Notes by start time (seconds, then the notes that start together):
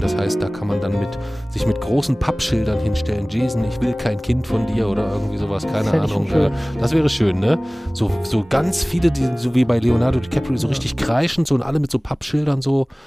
0.02 F2 F3 A3 D#4 F#4
0.25 A3 D#4 F#4
0.70 F2 C#4 G#4 C5
0.92 A#1 A#3
1.15 A#1
1.59 C#4 G#4 C5
1.82 F2 F3
2.27 C#4 G#4 C5
2.49 C#2
2.71 D#2 D#3 C#4 G4 C5
2.93 D#2
3.38 C#4 G4 C5
3.60 A#1 A#2
3.83 C#4 G4 C5
4.27 D#2
4.49 G#1 G#3 C4 F4 A#4
4.72 G#1
4.95 C4 F4 A#4
5.39 D#2 D#3
5.62 C4 F4 A#4
6.07 G#2
6.29 C#2 C#3 B3 F4 A#4
6.52 C#2
6.75 B3 F4 A#4
7.19 G#1 G#2
7.42 B3 F4 A#4
7.85 F2
8.08 F#2 F#3 A#3 F4 G#4
8.30 F#2
8.54 A#3 F4 G#4
8.97 C#2 C#3
9.20 A#3 F4 G#4
9.64 F#2
9.88 F2 F3 C#4 D#4 A4
10.10 F2
10.32 C#4 D#4 A4
10.76 C2
10.99 C#4 D#4 A4